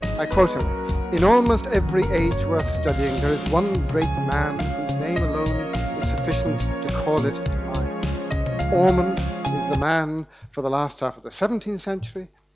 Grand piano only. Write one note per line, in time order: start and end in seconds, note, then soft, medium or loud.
0.02 0.32 D#5 medium
0.30 0.61 B4 medium
0.59 2.01 A#4 medium
2.02 2.29 A#4 medium
2.31 2.61 C#5 medium
2.59 2.89 D#5 medium
2.87 4.06 F5 loud
4.02 4.56 G#5 loud
4.59 5.19 F5 loud
5.16 5.76 D#5 loud
5.73 6.00 F5 medium
6.02 6.32 F5 medium
6.30 6.86 C#5 medium
6.87 7.28 C#5 medium
8.30 8.61 D#5 medium
8.59 8.86 F5 loud
8.88 9.47 F5 loud
9.45 9.71 G#5 loud
9.73 9.82 G#5 loud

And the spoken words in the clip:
I quote him In almost every age worth studying, there is one great man whose name alone is sufficient to call it to mind. Ormond is the man for the last half of the 17th century,